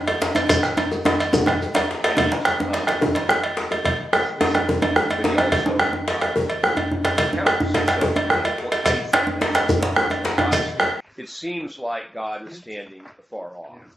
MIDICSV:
0, 0, Header, 1, 5, 480
1, 0, Start_track
1, 0, Tempo, 278552
1, 856, Time_signature, 12, 3, 24, 8
1, 18964, End_track
2, 0, Start_track
2, 0, Title_t, "Bombo"
2, 855, Note_on_c, 9, 43, 92
2, 1027, Note_off_c, 9, 43, 0
2, 1088, Note_on_c, 9, 37, 78
2, 1260, Note_off_c, 9, 37, 0
2, 1819, Note_on_c, 9, 37, 32
2, 1991, Note_off_c, 9, 37, 0
2, 2057, Note_on_c, 9, 37, 34
2, 2229, Note_off_c, 9, 37, 0
2, 2296, Note_on_c, 9, 43, 87
2, 2468, Note_off_c, 9, 43, 0
2, 2538, Note_on_c, 9, 37, 76
2, 2711, Note_off_c, 9, 37, 0
2, 2782, Note_on_c, 9, 37, 32
2, 2955, Note_off_c, 9, 37, 0
2, 3022, Note_on_c, 9, 37, 33
2, 3194, Note_off_c, 9, 37, 0
2, 3746, Note_on_c, 9, 43, 99
2, 3918, Note_off_c, 9, 43, 0
2, 4225, Note_on_c, 9, 37, 107
2, 4398, Note_off_c, 9, 37, 0
2, 4949, Note_on_c, 9, 37, 84
2, 5121, Note_off_c, 9, 37, 0
2, 5197, Note_on_c, 9, 43, 81
2, 5369, Note_off_c, 9, 43, 0
2, 5676, Note_on_c, 9, 37, 105
2, 5848, Note_off_c, 9, 37, 0
2, 6159, Note_on_c, 9, 37, 31
2, 6331, Note_off_c, 9, 37, 0
2, 6643, Note_on_c, 9, 43, 99
2, 6815, Note_off_c, 9, 43, 0
2, 7120, Note_on_c, 9, 37, 93
2, 7293, Note_off_c, 9, 37, 0
2, 7838, Note_on_c, 9, 37, 76
2, 8011, Note_off_c, 9, 37, 0
2, 8078, Note_on_c, 9, 43, 81
2, 8250, Note_off_c, 9, 43, 0
2, 8549, Note_on_c, 9, 37, 84
2, 8722, Note_off_c, 9, 37, 0
2, 9030, Note_on_c, 9, 37, 30
2, 9202, Note_off_c, 9, 37, 0
2, 9271, Note_on_c, 9, 37, 70
2, 9444, Note_off_c, 9, 37, 0
2, 9511, Note_on_c, 9, 43, 89
2, 9683, Note_off_c, 9, 43, 0
2, 9986, Note_on_c, 9, 37, 102
2, 10158, Note_off_c, 9, 37, 0
2, 10718, Note_on_c, 9, 37, 73
2, 10890, Note_off_c, 9, 37, 0
2, 10960, Note_on_c, 9, 43, 87
2, 11132, Note_off_c, 9, 43, 0
2, 11439, Note_on_c, 9, 37, 97
2, 11611, Note_off_c, 9, 37, 0
2, 11917, Note_on_c, 9, 37, 31
2, 12089, Note_off_c, 9, 37, 0
2, 12152, Note_on_c, 9, 37, 74
2, 12324, Note_off_c, 9, 37, 0
2, 12385, Note_on_c, 9, 37, 28
2, 12385, Note_on_c, 9, 43, 92
2, 12557, Note_off_c, 9, 37, 0
2, 12557, Note_off_c, 9, 43, 0
2, 12868, Note_on_c, 9, 37, 98
2, 13040, Note_off_c, 9, 37, 0
2, 13578, Note_on_c, 9, 37, 77
2, 13751, Note_off_c, 9, 37, 0
2, 13820, Note_on_c, 9, 43, 79
2, 13992, Note_off_c, 9, 43, 0
2, 14066, Note_on_c, 9, 37, 30
2, 14238, Note_off_c, 9, 37, 0
2, 14305, Note_on_c, 9, 37, 84
2, 14477, Note_off_c, 9, 37, 0
2, 15261, Note_on_c, 9, 43, 74
2, 15433, Note_off_c, 9, 43, 0
2, 15746, Note_on_c, 9, 37, 92
2, 15918, Note_off_c, 9, 37, 0
2, 16457, Note_on_c, 9, 37, 84
2, 16629, Note_off_c, 9, 37, 0
2, 16699, Note_on_c, 9, 43, 87
2, 16871, Note_off_c, 9, 43, 0
2, 17171, Note_on_c, 9, 37, 112
2, 17343, Note_off_c, 9, 37, 0
2, 17654, Note_on_c, 9, 37, 34
2, 17827, Note_off_c, 9, 37, 0
2, 17888, Note_on_c, 9, 37, 86
2, 18060, Note_off_c, 9, 37, 0
2, 18128, Note_on_c, 9, 43, 98
2, 18300, Note_off_c, 9, 43, 0
2, 18605, Note_on_c, 9, 37, 109
2, 18777, Note_off_c, 9, 37, 0
2, 18964, End_track
3, 0, Start_track
3, 0, Title_t, "Djembe"
3, 141, Note_on_c, 9, 63, 52
3, 313, Note_off_c, 9, 63, 0
3, 373, Note_on_c, 9, 62, 61
3, 374, Note_off_c, 9, 62, 0
3, 374, Note_on_c, 9, 62, 89
3, 547, Note_off_c, 9, 62, 0
3, 602, Note_on_c, 9, 63, 78
3, 775, Note_off_c, 9, 63, 0
3, 855, Note_on_c, 9, 63, 71
3, 855, Note_on_c, 9, 64, 64
3, 859, Note_off_c, 9, 63, 0
3, 859, Note_on_c, 9, 63, 101
3, 1027, Note_off_c, 9, 64, 0
3, 1031, Note_off_c, 9, 63, 0
3, 1097, Note_on_c, 9, 62, 53
3, 1269, Note_off_c, 9, 62, 0
3, 1330, Note_on_c, 9, 63, 102
3, 1503, Note_off_c, 9, 63, 0
3, 1577, Note_on_c, 9, 62, 20
3, 1577, Note_on_c, 9, 63, 58
3, 1749, Note_off_c, 9, 62, 0
3, 1749, Note_off_c, 9, 63, 0
3, 1815, Note_on_c, 9, 63, 109
3, 1830, Note_on_c, 9, 62, 78
3, 1988, Note_off_c, 9, 63, 0
3, 2002, Note_off_c, 9, 62, 0
3, 2291, Note_on_c, 9, 63, 111
3, 2305, Note_off_c, 9, 63, 0
3, 2305, Note_on_c, 9, 62, 22
3, 2305, Note_on_c, 9, 63, 78
3, 2305, Note_on_c, 9, 64, 79
3, 2477, Note_off_c, 9, 62, 0
3, 2477, Note_off_c, 9, 63, 0
3, 2477, Note_off_c, 9, 64, 0
3, 2520, Note_on_c, 9, 63, 112
3, 2552, Note_on_c, 9, 64, 42
3, 2692, Note_off_c, 9, 63, 0
3, 2724, Note_off_c, 9, 64, 0
3, 2795, Note_on_c, 9, 64, 49
3, 2968, Note_off_c, 9, 64, 0
3, 3011, Note_on_c, 9, 62, 98
3, 3041, Note_on_c, 9, 64, 52
3, 3183, Note_off_c, 9, 62, 0
3, 3214, Note_off_c, 9, 64, 0
3, 3286, Note_on_c, 9, 62, 60
3, 3458, Note_off_c, 9, 62, 0
3, 3519, Note_on_c, 9, 62, 66
3, 3692, Note_off_c, 9, 62, 0
3, 3736, Note_on_c, 9, 63, 102
3, 3765, Note_on_c, 9, 62, 23
3, 3765, Note_on_c, 9, 64, 71
3, 3908, Note_off_c, 9, 63, 0
3, 3937, Note_off_c, 9, 62, 0
3, 3937, Note_off_c, 9, 64, 0
3, 3993, Note_on_c, 9, 62, 82
3, 4165, Note_off_c, 9, 62, 0
3, 4229, Note_on_c, 9, 62, 74
3, 4250, Note_on_c, 9, 63, 77
3, 4401, Note_off_c, 9, 62, 0
3, 4422, Note_off_c, 9, 63, 0
3, 4482, Note_on_c, 9, 63, 107
3, 4655, Note_off_c, 9, 63, 0
3, 4720, Note_on_c, 9, 62, 74
3, 4893, Note_off_c, 9, 62, 0
3, 4962, Note_on_c, 9, 63, 63
3, 4974, Note_on_c, 9, 62, 75
3, 5135, Note_off_c, 9, 63, 0
3, 5146, Note_off_c, 9, 62, 0
3, 5194, Note_on_c, 9, 64, 73
3, 5204, Note_on_c, 9, 63, 112
3, 5366, Note_off_c, 9, 64, 0
3, 5377, Note_off_c, 9, 63, 0
3, 5446, Note_on_c, 9, 62, 77
3, 5618, Note_off_c, 9, 62, 0
3, 5668, Note_on_c, 9, 63, 68
3, 5696, Note_on_c, 9, 62, 77
3, 5840, Note_off_c, 9, 63, 0
3, 5868, Note_off_c, 9, 62, 0
3, 5924, Note_on_c, 9, 62, 21
3, 6096, Note_off_c, 9, 62, 0
3, 6151, Note_on_c, 9, 62, 69
3, 6323, Note_off_c, 9, 62, 0
3, 6395, Note_on_c, 9, 62, 24
3, 6395, Note_on_c, 9, 63, 58
3, 6567, Note_off_c, 9, 62, 0
3, 6567, Note_off_c, 9, 63, 0
3, 6627, Note_on_c, 9, 62, 20
3, 6627, Note_on_c, 9, 64, 62
3, 6799, Note_off_c, 9, 62, 0
3, 6799, Note_off_c, 9, 64, 0
3, 7115, Note_on_c, 9, 63, 73
3, 7288, Note_off_c, 9, 63, 0
3, 7594, Note_on_c, 9, 63, 100
3, 7596, Note_on_c, 9, 62, 78
3, 7767, Note_off_c, 9, 63, 0
3, 7769, Note_off_c, 9, 62, 0
3, 7834, Note_on_c, 9, 63, 63
3, 7842, Note_off_c, 9, 63, 0
3, 7842, Note_on_c, 9, 63, 68
3, 8015, Note_off_c, 9, 63, 0
3, 8076, Note_on_c, 9, 64, 71
3, 8082, Note_on_c, 9, 63, 92
3, 8248, Note_off_c, 9, 64, 0
3, 8254, Note_off_c, 9, 63, 0
3, 8308, Note_on_c, 9, 63, 106
3, 8480, Note_off_c, 9, 63, 0
3, 8546, Note_on_c, 9, 63, 75
3, 8550, Note_off_c, 9, 63, 0
3, 8550, Note_on_c, 9, 63, 77
3, 8722, Note_off_c, 9, 63, 0
3, 8791, Note_on_c, 9, 63, 67
3, 8801, Note_on_c, 9, 62, 26
3, 8963, Note_off_c, 9, 63, 0
3, 8973, Note_off_c, 9, 62, 0
3, 9029, Note_on_c, 9, 63, 109
3, 9044, Note_on_c, 9, 62, 76
3, 9202, Note_off_c, 9, 63, 0
3, 9217, Note_off_c, 9, 62, 0
3, 9274, Note_on_c, 9, 63, 80
3, 9280, Note_off_c, 9, 63, 0
3, 9280, Note_on_c, 9, 62, 24
3, 9280, Note_on_c, 9, 63, 56
3, 9452, Note_off_c, 9, 62, 0
3, 9452, Note_off_c, 9, 63, 0
3, 9509, Note_on_c, 9, 63, 71
3, 9516, Note_on_c, 9, 62, 24
3, 9516, Note_on_c, 9, 64, 73
3, 9681, Note_off_c, 9, 63, 0
3, 9688, Note_off_c, 9, 62, 0
3, 9688, Note_off_c, 9, 64, 0
3, 9752, Note_on_c, 9, 63, 100
3, 9924, Note_off_c, 9, 63, 0
3, 9988, Note_on_c, 9, 63, 73
3, 9993, Note_off_c, 9, 63, 0
3, 9993, Note_on_c, 9, 63, 74
3, 10165, Note_off_c, 9, 63, 0
3, 10220, Note_on_c, 9, 63, 76
3, 10392, Note_off_c, 9, 63, 0
3, 10471, Note_on_c, 9, 62, 78
3, 10644, Note_off_c, 9, 62, 0
3, 10720, Note_on_c, 9, 63, 66
3, 10893, Note_off_c, 9, 63, 0
3, 10955, Note_on_c, 9, 64, 82
3, 11127, Note_off_c, 9, 64, 0
3, 11433, Note_on_c, 9, 63, 79
3, 11606, Note_off_c, 9, 63, 0
3, 11660, Note_on_c, 9, 64, 78
3, 11666, Note_on_c, 9, 62, 21
3, 11832, Note_off_c, 9, 64, 0
3, 11839, Note_off_c, 9, 62, 0
3, 11916, Note_on_c, 9, 64, 86
3, 12088, Note_off_c, 9, 64, 0
3, 12143, Note_on_c, 9, 62, 23
3, 12143, Note_on_c, 9, 63, 57
3, 12144, Note_off_c, 9, 62, 0
3, 12144, Note_on_c, 9, 62, 76
3, 12315, Note_off_c, 9, 63, 0
3, 12317, Note_off_c, 9, 62, 0
3, 12379, Note_on_c, 9, 62, 73
3, 12379, Note_on_c, 9, 64, 63
3, 12552, Note_off_c, 9, 62, 0
3, 12552, Note_off_c, 9, 64, 0
3, 12630, Note_on_c, 9, 63, 77
3, 12802, Note_off_c, 9, 63, 0
3, 12856, Note_on_c, 9, 63, 66
3, 13028, Note_off_c, 9, 63, 0
3, 13103, Note_on_c, 9, 64, 99
3, 13106, Note_on_c, 9, 62, 21
3, 13275, Note_off_c, 9, 64, 0
3, 13279, Note_off_c, 9, 62, 0
3, 13345, Note_on_c, 9, 62, 79
3, 13345, Note_on_c, 9, 64, 82
3, 13517, Note_off_c, 9, 62, 0
3, 13518, Note_off_c, 9, 64, 0
3, 13573, Note_on_c, 9, 62, 72
3, 13577, Note_on_c, 9, 63, 58
3, 13745, Note_off_c, 9, 62, 0
3, 13750, Note_off_c, 9, 63, 0
3, 13809, Note_on_c, 9, 62, 82
3, 13821, Note_on_c, 9, 64, 75
3, 13981, Note_off_c, 9, 62, 0
3, 13994, Note_off_c, 9, 64, 0
3, 14060, Note_on_c, 9, 63, 83
3, 14232, Note_off_c, 9, 63, 0
3, 14305, Note_on_c, 9, 63, 69
3, 14477, Note_off_c, 9, 63, 0
3, 14546, Note_on_c, 9, 64, 39
3, 14718, Note_off_c, 9, 64, 0
3, 14790, Note_on_c, 9, 62, 45
3, 14963, Note_off_c, 9, 62, 0
3, 15025, Note_on_c, 9, 62, 57
3, 15197, Note_off_c, 9, 62, 0
3, 15268, Note_on_c, 9, 62, 23
3, 15268, Note_on_c, 9, 64, 73
3, 15441, Note_off_c, 9, 62, 0
3, 15441, Note_off_c, 9, 64, 0
3, 15739, Note_on_c, 9, 62, 94
3, 15912, Note_off_c, 9, 62, 0
3, 15973, Note_on_c, 9, 63, 78
3, 16145, Note_off_c, 9, 63, 0
3, 16217, Note_on_c, 9, 63, 83
3, 16226, Note_on_c, 9, 62, 76
3, 16389, Note_off_c, 9, 63, 0
3, 16398, Note_off_c, 9, 62, 0
3, 16454, Note_on_c, 9, 62, 74
3, 16460, Note_on_c, 9, 63, 67
3, 16626, Note_off_c, 9, 62, 0
3, 16632, Note_off_c, 9, 63, 0
3, 16699, Note_on_c, 9, 64, 80
3, 16700, Note_off_c, 9, 64, 0
3, 16700, Note_on_c, 9, 64, 84
3, 16872, Note_off_c, 9, 64, 0
3, 16932, Note_on_c, 9, 62, 101
3, 17104, Note_off_c, 9, 62, 0
3, 17174, Note_on_c, 9, 63, 79
3, 17185, Note_off_c, 9, 63, 0
3, 17185, Note_on_c, 9, 63, 82
3, 17357, Note_off_c, 9, 63, 0
3, 17409, Note_on_c, 9, 63, 75
3, 17424, Note_on_c, 9, 62, 25
3, 17581, Note_off_c, 9, 63, 0
3, 17596, Note_off_c, 9, 62, 0
3, 17658, Note_on_c, 9, 62, 82
3, 17667, Note_off_c, 9, 62, 0
3, 17667, Note_on_c, 9, 62, 79
3, 17840, Note_off_c, 9, 62, 0
3, 17888, Note_on_c, 9, 64, 82
3, 17902, Note_on_c, 9, 62, 27
3, 17902, Note_on_c, 9, 63, 64
3, 18061, Note_off_c, 9, 64, 0
3, 18074, Note_off_c, 9, 62, 0
3, 18074, Note_off_c, 9, 63, 0
3, 18144, Note_on_c, 9, 62, 27
3, 18144, Note_on_c, 9, 64, 77
3, 18316, Note_off_c, 9, 62, 0
3, 18316, Note_off_c, 9, 64, 0
3, 18613, Note_on_c, 9, 63, 84
3, 18785, Note_off_c, 9, 63, 0
3, 18964, End_track
4, 0, Start_track
4, 0, Title_t, "Shekere"
4, 615, Note_on_c, 9, 82, 21
4, 787, Note_off_c, 9, 82, 0
4, 859, Note_on_c, 9, 82, 64
4, 1031, Note_off_c, 9, 82, 0
4, 1097, Note_on_c, 9, 82, 21
4, 1270, Note_off_c, 9, 82, 0
4, 1334, Note_on_c, 9, 82, 19
4, 1506, Note_off_c, 9, 82, 0
4, 1579, Note_on_c, 9, 82, 17
4, 1751, Note_off_c, 9, 82, 0
4, 2066, Note_on_c, 9, 82, 20
4, 2239, Note_off_c, 9, 82, 0
4, 2304, Note_on_c, 9, 82, 64
4, 2476, Note_off_c, 9, 82, 0
4, 2786, Note_on_c, 9, 82, 20
4, 2959, Note_off_c, 9, 82, 0
4, 3021, Note_on_c, 9, 82, 19
4, 3194, Note_off_c, 9, 82, 0
4, 15266, Note_on_c, 9, 82, 60
4, 15438, Note_off_c, 9, 82, 0
4, 16700, Note_on_c, 9, 82, 54
4, 16873, Note_off_c, 9, 82, 0
4, 18128, Note_on_c, 9, 82, 55
4, 18301, Note_off_c, 9, 82, 0
4, 18964, End_track
5, 0, Start_track
5, 0, Title_t, "Drums"
5, 130, Note_on_c, 9, 56, 49
5, 302, Note_off_c, 9, 56, 0
5, 617, Note_on_c, 9, 56, 49
5, 789, Note_off_c, 9, 56, 0
5, 851, Note_on_c, 9, 56, 61
5, 1023, Note_off_c, 9, 56, 0
5, 1338, Note_on_c, 9, 56, 51
5, 1510, Note_off_c, 9, 56, 0
5, 1826, Note_on_c, 9, 56, 46
5, 1998, Note_off_c, 9, 56, 0
5, 2075, Note_on_c, 9, 56, 53
5, 2247, Note_off_c, 9, 56, 0
5, 2554, Note_on_c, 9, 56, 49
5, 2726, Note_off_c, 9, 56, 0
5, 3039, Note_on_c, 9, 56, 53
5, 3212, Note_off_c, 9, 56, 0
5, 3518, Note_on_c, 9, 56, 58
5, 3691, Note_off_c, 9, 56, 0
5, 3757, Note_on_c, 9, 56, 57
5, 3929, Note_off_c, 9, 56, 0
5, 4238, Note_on_c, 9, 56, 44
5, 4410, Note_off_c, 9, 56, 0
5, 4711, Note_on_c, 9, 56, 43
5, 4883, Note_off_c, 9, 56, 0
5, 4961, Note_on_c, 9, 56, 50
5, 5133, Note_off_c, 9, 56, 0
5, 5430, Note_on_c, 9, 56, 46
5, 5602, Note_off_c, 9, 56, 0
5, 5920, Note_on_c, 9, 56, 49
5, 6093, Note_off_c, 9, 56, 0
5, 6406, Note_on_c, 9, 56, 48
5, 6578, Note_off_c, 9, 56, 0
5, 6642, Note_on_c, 9, 56, 55
5, 6814, Note_off_c, 9, 56, 0
5, 7123, Note_on_c, 9, 56, 43
5, 7295, Note_off_c, 9, 56, 0
5, 7595, Note_on_c, 9, 56, 45
5, 7768, Note_off_c, 9, 56, 0
5, 7833, Note_on_c, 9, 56, 42
5, 8005, Note_off_c, 9, 56, 0
5, 8313, Note_on_c, 9, 56, 48
5, 8485, Note_off_c, 9, 56, 0
5, 8799, Note_on_c, 9, 56, 52
5, 8971, Note_off_c, 9, 56, 0
5, 9277, Note_on_c, 9, 56, 49
5, 9449, Note_off_c, 9, 56, 0
5, 9513, Note_on_c, 9, 56, 54
5, 9685, Note_off_c, 9, 56, 0
5, 9992, Note_on_c, 9, 56, 45
5, 10164, Note_off_c, 9, 56, 0
5, 10472, Note_on_c, 9, 56, 46
5, 10644, Note_off_c, 9, 56, 0
5, 10709, Note_on_c, 9, 56, 45
5, 10881, Note_off_c, 9, 56, 0
5, 11193, Note_on_c, 9, 56, 50
5, 11366, Note_off_c, 9, 56, 0
5, 11668, Note_on_c, 9, 56, 51
5, 11840, Note_off_c, 9, 56, 0
5, 12141, Note_on_c, 9, 56, 62
5, 12313, Note_off_c, 9, 56, 0
5, 12373, Note_on_c, 9, 56, 71
5, 12546, Note_off_c, 9, 56, 0
5, 12864, Note_on_c, 9, 56, 53
5, 13036, Note_off_c, 9, 56, 0
5, 13351, Note_on_c, 9, 56, 54
5, 13523, Note_off_c, 9, 56, 0
5, 13589, Note_on_c, 9, 56, 56
5, 13761, Note_off_c, 9, 56, 0
5, 14069, Note_on_c, 9, 56, 50
5, 14241, Note_off_c, 9, 56, 0
5, 14561, Note_on_c, 9, 56, 52
5, 14734, Note_off_c, 9, 56, 0
5, 15025, Note_on_c, 9, 56, 51
5, 15197, Note_off_c, 9, 56, 0
5, 15261, Note_on_c, 9, 56, 65
5, 15434, Note_off_c, 9, 56, 0
5, 15754, Note_on_c, 9, 56, 53
5, 15926, Note_off_c, 9, 56, 0
5, 16229, Note_on_c, 9, 56, 42
5, 16402, Note_off_c, 9, 56, 0
5, 16469, Note_on_c, 9, 56, 44
5, 16641, Note_off_c, 9, 56, 0
5, 17422, Note_on_c, 9, 56, 48
5, 17594, Note_off_c, 9, 56, 0
5, 17901, Note_on_c, 9, 56, 48
5, 18073, Note_off_c, 9, 56, 0
5, 18143, Note_on_c, 9, 56, 61
5, 18316, Note_off_c, 9, 56, 0
5, 18621, Note_on_c, 9, 56, 45
5, 18793, Note_off_c, 9, 56, 0
5, 18964, End_track
0, 0, End_of_file